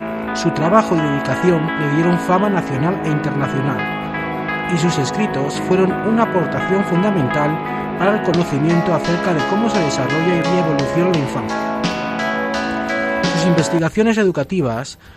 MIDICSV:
0, 0, Header, 1, 6, 480
1, 0, Start_track
1, 0, Key_signature, 4, "major"
1, 0, Tempo, 700935
1, 1872, Time_signature, 4, 2, 24, 8
1, 9441, End_track
2, 0, Start_track
2, 0, Title_t, "Vibraphone"
2, 0, Program_c, 0, 11
2, 5711, Note_on_c, 0, 76, 53
2, 5951, Note_on_c, 0, 75, 52
2, 5952, Note_off_c, 0, 76, 0
2, 6426, Note_on_c, 0, 73, 49
2, 6432, Note_off_c, 0, 75, 0
2, 6669, Note_off_c, 0, 73, 0
2, 6670, Note_on_c, 0, 76, 64
2, 6905, Note_on_c, 0, 73, 51
2, 6911, Note_off_c, 0, 76, 0
2, 7141, Note_off_c, 0, 73, 0
2, 7149, Note_on_c, 0, 73, 53
2, 7630, Note_off_c, 0, 73, 0
2, 7874, Note_on_c, 0, 75, 55
2, 8345, Note_on_c, 0, 73, 52
2, 8351, Note_off_c, 0, 75, 0
2, 8587, Note_off_c, 0, 73, 0
2, 8589, Note_on_c, 0, 76, 71
2, 8828, Note_off_c, 0, 76, 0
2, 8828, Note_on_c, 0, 73, 60
2, 9056, Note_off_c, 0, 73, 0
2, 9441, End_track
3, 0, Start_track
3, 0, Title_t, "Clean electric guitar"
3, 0, Program_c, 1, 27
3, 0, Note_on_c, 1, 45, 45
3, 0, Note_on_c, 1, 52, 46
3, 0, Note_on_c, 1, 64, 43
3, 190, Note_on_c, 1, 59, 45
3, 424, Note_on_c, 1, 61, 40
3, 670, Note_off_c, 1, 64, 0
3, 673, Note_on_c, 1, 64, 47
3, 900, Note_off_c, 1, 61, 0
3, 908, Note_on_c, 1, 61, 38
3, 1150, Note_off_c, 1, 45, 0
3, 1151, Note_off_c, 1, 64, 0
3, 1153, Note_on_c, 1, 64, 47
3, 1388, Note_off_c, 1, 59, 0
3, 1391, Note_on_c, 1, 59, 44
3, 1623, Note_off_c, 1, 52, 0
3, 1626, Note_on_c, 1, 52, 44
3, 1871, Note_off_c, 1, 61, 0
3, 1874, Note_on_c, 1, 44, 52
3, 2108, Note_off_c, 1, 59, 0
3, 2110, Note_on_c, 1, 59, 40
3, 2358, Note_off_c, 1, 64, 0
3, 2358, Note_on_c, 1, 64, 44
3, 2595, Note_on_c, 1, 68, 50
3, 2833, Note_off_c, 1, 64, 0
3, 2836, Note_on_c, 1, 64, 45
3, 3068, Note_off_c, 1, 68, 0
3, 3071, Note_on_c, 1, 68, 53
3, 3075, Note_off_c, 1, 44, 0
3, 3305, Note_off_c, 1, 59, 0
3, 3313, Note_on_c, 1, 59, 46
3, 3556, Note_off_c, 1, 52, 0
3, 3559, Note_on_c, 1, 54, 50
3, 3797, Note_on_c, 1, 44, 47
3, 4032, Note_off_c, 1, 59, 0
3, 4040, Note_on_c, 1, 59, 43
3, 4277, Note_off_c, 1, 64, 0
3, 4280, Note_on_c, 1, 64, 42
3, 4518, Note_off_c, 1, 68, 0
3, 4521, Note_on_c, 1, 68, 48
3, 4757, Note_off_c, 1, 54, 0
3, 4758, Note_off_c, 1, 64, 0
3, 4760, Note_on_c, 1, 64, 47
3, 4995, Note_off_c, 1, 68, 0
3, 4996, Note_off_c, 1, 44, 0
3, 5003, Note_on_c, 1, 68, 54
3, 5237, Note_off_c, 1, 59, 0
3, 5246, Note_on_c, 1, 59, 45
3, 5483, Note_on_c, 1, 54, 47
3, 5718, Note_off_c, 1, 54, 0
3, 5718, Note_off_c, 1, 68, 0
3, 5720, Note_off_c, 1, 59, 0
3, 5723, Note_on_c, 1, 49, 52
3, 5960, Note_on_c, 1, 61, 45
3, 6193, Note_off_c, 1, 64, 0
3, 6196, Note_on_c, 1, 64, 45
3, 6431, Note_on_c, 1, 68, 52
3, 6671, Note_off_c, 1, 64, 0
3, 6674, Note_on_c, 1, 64, 47
3, 6906, Note_off_c, 1, 68, 0
3, 6914, Note_on_c, 1, 68, 55
3, 6917, Note_off_c, 1, 49, 0
3, 7151, Note_off_c, 1, 61, 0
3, 7159, Note_on_c, 1, 61, 49
3, 7401, Note_on_c, 1, 56, 49
3, 7632, Note_off_c, 1, 68, 0
3, 7634, Note_off_c, 1, 61, 0
3, 7635, Note_on_c, 1, 45, 58
3, 7636, Note_off_c, 1, 56, 0
3, 7878, Note_on_c, 1, 61, 50
3, 8110, Note_off_c, 1, 64, 0
3, 8112, Note_on_c, 1, 59, 48
3, 8348, Note_on_c, 1, 64, 56
3, 8587, Note_off_c, 1, 59, 0
3, 8589, Note_on_c, 1, 59, 51
3, 8828, Note_off_c, 1, 64, 0
3, 8830, Note_off_c, 1, 45, 0
3, 8831, Note_on_c, 1, 64, 54
3, 9058, Note_off_c, 1, 61, 0
3, 9066, Note_on_c, 1, 61, 48
3, 9302, Note_on_c, 1, 57, 56
3, 9441, Note_off_c, 1, 57, 0
3, 9441, Note_off_c, 1, 59, 0
3, 9441, Note_off_c, 1, 61, 0
3, 9441, Note_off_c, 1, 64, 0
3, 9441, End_track
4, 0, Start_track
4, 0, Title_t, "String section"
4, 0, Program_c, 2, 48
4, 0, Note_on_c, 2, 49, 46
4, 0, Note_on_c, 2, 52, 42
4, 0, Note_on_c, 2, 57, 48
4, 0, Note_on_c, 2, 59, 46
4, 0, Note_on_c, 2, 64, 39
4, 1847, Note_off_c, 2, 64, 0
4, 1848, Note_off_c, 2, 49, 0
4, 1854, Note_off_c, 2, 57, 0
4, 1854, Note_off_c, 2, 59, 0
4, 1870, Note_on_c, 2, 54, 51
4, 1870, Note_on_c, 2, 66, 61
4, 1874, Note_on_c, 2, 56, 53
4, 1875, Note_on_c, 2, 59, 50
4, 3774, Note_off_c, 2, 66, 0
4, 3789, Note_on_c, 2, 64, 61
4, 5685, Note_off_c, 2, 54, 0
4, 5688, Note_off_c, 2, 59, 0
4, 5689, Note_off_c, 2, 52, 0
4, 5719, Note_on_c, 2, 49, 56
4, 5720, Note_on_c, 2, 52, 47
4, 5723, Note_on_c, 2, 68, 61
4, 7605, Note_off_c, 2, 56, 0
4, 7616, Note_off_c, 2, 68, 0
4, 7632, Note_on_c, 2, 57, 53
4, 7632, Note_on_c, 2, 59, 57
4, 9441, Note_off_c, 2, 49, 0
4, 9441, Note_off_c, 2, 52, 0
4, 9441, Note_off_c, 2, 57, 0
4, 9441, Note_off_c, 2, 59, 0
4, 9441, Note_off_c, 2, 64, 0
4, 9441, End_track
5, 0, Start_track
5, 0, Title_t, "Fingered electric bass"
5, 0, Program_c, 3, 33
5, 0, Note_on_c, 3, 33, 52
5, 1841, Note_off_c, 3, 33, 0
5, 1874, Note_on_c, 3, 32, 54
5, 3767, Note_off_c, 3, 32, 0
5, 3791, Note_on_c, 3, 32, 55
5, 5685, Note_off_c, 3, 32, 0
5, 5708, Note_on_c, 3, 37, 53
5, 7601, Note_off_c, 3, 37, 0
5, 7627, Note_on_c, 3, 33, 59
5, 9441, Note_off_c, 3, 33, 0
5, 9441, End_track
6, 0, Start_track
6, 0, Title_t, "Drums"
6, 5712, Note_on_c, 9, 36, 62
6, 5713, Note_on_c, 9, 42, 44
6, 5780, Note_off_c, 9, 36, 0
6, 5782, Note_off_c, 9, 42, 0
6, 5953, Note_on_c, 9, 42, 40
6, 6021, Note_off_c, 9, 42, 0
6, 6193, Note_on_c, 9, 42, 56
6, 6262, Note_off_c, 9, 42, 0
6, 6432, Note_on_c, 9, 42, 46
6, 6500, Note_off_c, 9, 42, 0
6, 6672, Note_on_c, 9, 42, 60
6, 6741, Note_off_c, 9, 42, 0
6, 6913, Note_on_c, 9, 42, 44
6, 6982, Note_off_c, 9, 42, 0
6, 7152, Note_on_c, 9, 42, 59
6, 7220, Note_off_c, 9, 42, 0
6, 7390, Note_on_c, 9, 36, 68
6, 7391, Note_on_c, 9, 42, 52
6, 7459, Note_off_c, 9, 36, 0
6, 7459, Note_off_c, 9, 42, 0
6, 7628, Note_on_c, 9, 42, 46
6, 7629, Note_on_c, 9, 36, 62
6, 7696, Note_off_c, 9, 42, 0
6, 7697, Note_off_c, 9, 36, 0
6, 7868, Note_on_c, 9, 42, 46
6, 7936, Note_off_c, 9, 42, 0
6, 8106, Note_on_c, 9, 38, 69
6, 8106, Note_on_c, 9, 42, 56
6, 8175, Note_off_c, 9, 38, 0
6, 8175, Note_off_c, 9, 42, 0
6, 8347, Note_on_c, 9, 42, 49
6, 8416, Note_off_c, 9, 42, 0
6, 8586, Note_on_c, 9, 42, 60
6, 8655, Note_off_c, 9, 42, 0
6, 8824, Note_on_c, 9, 42, 42
6, 8892, Note_off_c, 9, 42, 0
6, 9063, Note_on_c, 9, 38, 85
6, 9063, Note_on_c, 9, 42, 54
6, 9131, Note_off_c, 9, 38, 0
6, 9131, Note_off_c, 9, 42, 0
6, 9302, Note_on_c, 9, 36, 76
6, 9302, Note_on_c, 9, 42, 54
6, 9370, Note_off_c, 9, 42, 0
6, 9371, Note_off_c, 9, 36, 0
6, 9441, End_track
0, 0, End_of_file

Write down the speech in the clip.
Su trabajo y dedicación le dieron fama nacional e internacional, y sus escritos fueron una aportación fundamental para el conocimiento acerca de cómo se desarrolla y evoluciona la infancia. Sus investigaciones educativas